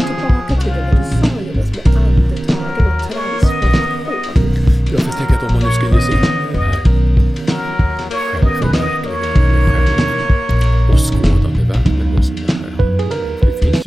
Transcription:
0.00 0.21 D#3 medium
0.00 0.51 F3 medium
0.00 0.21 C4 medium
0.00 0.21 C#4 medium
0.00 0.21 F4 medium
0.00 0.52 G#4 medium
0.18 snare soft
0.29 kick medium
0.49 0.98 C2 medium
0.49 snare soft
0.49 ride medium
0.55 0.62 D#3 medium
0.55 0.64 F#4 medium
0.60 1.23 C#3 medium
0.60 1.24 F4 medium
0.60 ride medium
0.91 1.54 D#3 medium
0.91 1.54 C4 medium
0.91 1.54 C#4 medium
0.91 1.54 G#4 medium
0.91 kick medium
1.11 1.21 A#1 medium
1.11 ride medium
1.23 snare loud
1.23 hi-hat pedal soft
1.23 ride medium
1.54 1.70 G#1 medium
1.73 ride medium
1.85 2.26 B1 loud
1.85 2.71 D#3 medium
1.85 2.71 B3 medium
1.85 2.71 C#4 medium
1.85 2.71 A#4 loud
1.85 kick loud
1.85 ride medium
2.17 kick loud
2.36 ride medium
2.48 3.12 F#3 medium
2.48 3.14 A#4 medium
2.48 snare loud
2.48 hi-hat pedal soft
2.48 ride medium
2.80 3.04 D#2 medium
2.80 kick medium
2.99 ride medium
3.11 3.44 A#3 medium
3.11 3.46 C#5 loud
3.11 ride medium
3.41 4.04 D#3 medium
3.41 4.04 B3 medium
3.41 4.04 B3 loud
3.41 4.04 C#4 medium
3.41 4.04 A#4 medium
3.41 4.05 D#5 loud
3.41 kick medium
3.62 3.71 B1 medium
3.62 ride medium
3.73 snare loud
3.73 hi-hat pedal soft
3.73 ride medium
4.04 4.33 B3 medium
4.04 4.34 D#5 medium
4.23 ride medium
4.35 4.85 B1 loud
4.35 5.21 D#3 medium
4.35 5.21 B3 medium
4.35 5.21 C#4 medium
4.35 5.21 A#4 medium
4.35 kick loud
4.35 ride medium
4.67 kick medium
4.86 ride medium
4.98 5.57 F#3 medium
4.98 5.58 A#4 medium
4.98 snare loud
4.98 hi-hat pedal soft
4.98 ride medium
5.18 snare soft
5.30 kick medium
5.49 5.98 A#1 medium
5.49 ride medium
5.59 5.92 A#3 medium
5.59 5.94 C#5 loud
5.59 ride medium
5.90 6.00 C#3 medium
5.90 6.53 B3 loud
5.90 6.54 B3 medium
5.90 6.54 C#4 medium
5.90 6.54 C#5 medium
5.90 6.55 D#5 loud
5.90 kick medium
5.98 6.57 D#3 medium
6.11 6.21 G#1 medium
6.11 ride medium
6.23 snare loud
6.23 hi-hat pedal soft
6.23 ride medium
6.53 6.70 F#1 medium
6.53 6.83 B3 medium
6.53 6.84 D#5 medium
6.73 ride medium
6.85 7.26 B1 loud
6.85 7.71 D#3 medium
6.85 7.71 B3 medium
6.85 7.71 C#4 medium
6.85 7.71 A#4 medium
6.85 kick loud
6.85 ride medium
7.17 kick medium
7.36 ride medium
7.47 8.06 F#3 medium
7.47 8.07 A#4 medium
7.47 snare loud
7.47 hi-hat pedal soft
7.47 ride medium
7.79 8.04 D#2 medium
7.79 kick medium
7.99 snare soft
7.99 ride medium
8.10 8.43 A#3 medium
8.10 8.45 C#5 loud
8.10 ride medium
8.41 9.04 D#3 medium
8.41 9.04 B3 medium
8.41 8.63 B3 medium
8.41 9.04 C#4 medium
8.41 9.04 A#4 medium
8.41 8.64 D#5 loud
8.41 kick medium
8.61 8.71 B1 medium
8.61 8.72 G#3 medium
8.61 8.74 B4 medium
8.61 ride medium
8.73 9.06 B3 loud
8.73 9.08 D#5 loud
8.73 snare loud
8.73 hi-hat pedal soft
8.73 ride medium
9.04 11.54 A#3 medium
9.04 11.55 C#5 loud
9.23 ride medium
9.35 9.85 B1 loud
9.35 10.21 B2 medium
9.35 10.21 D#3 medium
9.35 10.21 C#4 medium
9.35 10.21 D#4 medium
9.35 kick loud
9.35 ride medium
9.67 kick medium
9.87 snare soft
9.87 ride medium
9.98 snare loud
9.98 hi-hat pedal soft
9.98 ride medium
10.18 snare soft
10.30 kick medium
10.49 10.98 A#1 medium
10.49 ride medium
10.61 ride medium
10.91 11.54 B2 medium
10.91 11.54 D#3 medium
10.91 11.54 C#4 medium
10.91 11.54 D#4 medium
10.91 kick medium
11.12 11.21 G#1 medium
11.12 ride medium
11.23 11.39 F#1 medium
11.23 snare loud
11.23 hi-hat pedal soft
11.23 ride medium
11.55 11.70 A#1 medium
11.74 11.84 B1 medium
11.74 ride medium
11.85 12.26 C#2 loud
11.85 13.82 F#3 medium
11.85 13.82 B3 soft
11.85 13.82 D#4 medium
11.85 kick loud
11.85 ride medium
12.18 kick medium
12.37 ride medium
12.48 snare loud
12.48 hi-hat pedal soft
12.48 ride medium
12.79 13.04 F#2 medium
12.79 12.99 B4 loud
12.79 kick medium
12.99 13.10 G#4 medium
12.99 ride medium
13.11 13.43 A#4 medium
13.11 ride medium
13.42 13.82 B4 medium
13.42 kick medium
13.61 13.71 D#2 medium
13.61 ride medium
13.73 snare medium
13.73 hi-hat pedal soft
13.73 ride medium

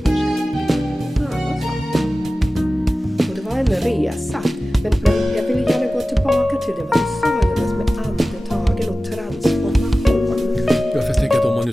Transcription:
0.05 0.30 C#2 loud
0.05 0.65 F#3 medium
0.05 0.65 B3 soft
0.05 0.65 D#4 medium
0.05 0.51 G#4 loud
0.05 0.51 G#5 loud
0.05 kick loud
0.05 closed hi-hat medium
0.05 muted conga soft
0.05 low conga medium
0.37 closed hi-hat medium
0.37 muted conga soft
0.53 0.65 D#2 medium
0.53 0.97 G4 medium
0.53 0.97 G5 medium
0.53 high conga medium
0.68 0.93 C2 medium
0.68 1.11 E3 medium
0.68 1.11 B3 medium
0.68 1.11 D4 medium
0.68 snare loud
0.68 closed hi-hat medium
0.99 1.13 B2 medium
0.99 open hi-hat soft
0.99 muted conga soft
1.16 1.28 C3 medium
1.16 kick medium
1.16 low conga medium
1.30 1.80 B1 loud
1.30 1.74 D#3 medium
1.30 1.74 A#3 soft
1.30 1.74 C#4 medium
1.30 1.56 F#4 medium
1.30 1.56 F#5 medium
1.30 closed hi-hat medium
1.61 1.87 A#4 medium
1.61 1.87 A#5 medium
1.61 closed hi-hat medium
1.61 muted conga soft
1.79 high conga medium
1.93 2.18 C2 loud
1.93 2.36 F#3 medium
1.93 2.36 A3 medium
1.93 2.37 D#4 medium
1.93 snare loud
1.93 closed hi-hat medium
2.25 closed hi-hat medium
2.25 high conga medium
2.41 2.53 B1 medium
2.41 kick medium
2.41 snare soft
2.41 closed hi-hat medium
2.41 low conga medium
2.55 2.80 C#2 loud
2.55 3.77 F#3 soft
2.55 3.77 B3 soft
2.55 3.78 D#4 medium
2.55 closed hi-hat medium
2.55 muted conga soft
2.55 low conga medium
2.87 kick medium
2.87 closed hi-hat medium
3.04 3.29 G#2 medium
3.04 high conga medium
3.18 snare loud
3.18 closed hi-hat medium
3.18 muted conga soft
3.50 3.63 C#2 medium
3.50 closed hi-hat medium
3.50 muted conga soft
3.67 3.78 C#3 loud
3.67 kick medium
3.67 low conga medium
3.81 4.30 D#2 medium
3.81 4.71 G3 soft
3.81 4.71 C#4 soft
3.81 4.72 F4 medium
3.81 closed hi-hat medium
3.81 muted conga soft
4.12 closed hi-hat medium
4.29 snare soft
4.29 high conga medium
4.43 snare medium
4.43 closed hi-hat medium
4.61 4.76 C#2 medium
4.75 4.99 D#1 medium
4.75 kick loud
4.75 closed hi-hat medium
4.75 muted conga soft
4.75 high conga medium
4.92 kick loud
4.92 snare soft
4.92 closed hi-hat soft
4.92 low conga medium
5.05 5.30 F#1 loud
5.05 5.96 G#3 soft
5.05 5.96 A#3 soft
5.05 5.97 F4 medium
5.05 5.70 C#5 medium
5.05 kick loud
5.05 crash loud
5.05 low conga medium
5.37 closed hi-hat medium
5.37 muted conga soft
5.54 5.66 G#1 medium
5.54 high conga medium
5.67 6.32 D#5 medium
5.67 snare loud
5.67 closed hi-hat medium
5.67 muted conga soft
6.00 muted fingered electric bass stroke soft
6.00 closed hi-hat medium
6.00 muted conga soft
6.17 6.65 F#1 medium
6.17 kick medium
6.17 low conga medium
6.29 6.89 C#5 loud
6.29 closed hi-hat medium
6.61 closed hi-hat medium
6.80 high conga medium
6.92 7.18 A#1 medium
6.92 7.07 A#4 loud
6.92 snare loud
6.92 closed hi-hat medium
6.92 muted conga soft
7.23 9.08 A#4 medium
7.23 closed hi-hat medium
7.23 muted conga soft
7.23 high conga medium
7.42 7.53 F1 medium
7.42 kick medium
7.42 low conga medium
7.56 7.81 F#1 loud
7.56 7.99 G#3 medium
7.56 7.99 A#3 soft
7.56 8.00 F4 medium
7.56 closed hi-hat medium
7.56 muted conga soft
7.56 low conga medium
7.87 kick medium
7.87 closed hi-hat medium
7.87 muted conga soft
8.04 8.29 F1 medium
8.04 closed hi-hat medium
8.04 high conga medium
8.19 snare loud
8.19 closed hi-hat medium
8.50 8.63 G#1 loud
8.50 8.78 G#3 medium
8.50 8.79 A#3 soft
8.50 8.79 F4 medium
8.50 closed hi-hat medium
8.50 muted conga soft
8.67 9.15 F#2 loud
8.67 kick medium
8.67 low conga medium
8.82 closed hi-hat medium
8.82 muted conga soft
9.12 closed hi-hat medium
9.30 snare soft
9.30 high conga medium
9.43 9.61 G1 loud
9.43 9.87 A#3 medium
9.43 9.87 C#4 medium
9.43 9.87 E4 medium
9.43 snare loud
9.43 closed hi-hat medium
9.43 muted conga soft
9.61 9.72 F#1 medium
9.75 9.99 F#1 loud
9.75 kick loud
9.75 open hi-hat medium
9.75 muted conga soft
9.75 high conga medium
9.93 kick medium
9.93 low conga medium
10.05 10.31 G#1 loud
10.05 10.96 A#3 medium
10.05 10.97 B3 soft
10.05 10.97 F#4 medium
10.05 10.70 C#5 medium
10.05 kick loud
10.05 closed hi-hat medium
10.05 low conga medium
10.38 closed hi-hat medium
10.38 muted conga soft
10.55 10.79 A#1 medium
10.55 high conga medium
10.68 11.33 D#5 loud
10.68 snare loud
10.68 closed hi-hat medium
10.68 muted conga soft
11.01 11.14 G#1 medium
11.01 closed hi-hat medium
11.17 11.65 G#2 medium
11.17 kick medium
11.17 low conga medium
11.31 11.66 C#5 loud
11.31 closed hi-hat loud
11.62 closed hi-hat medium

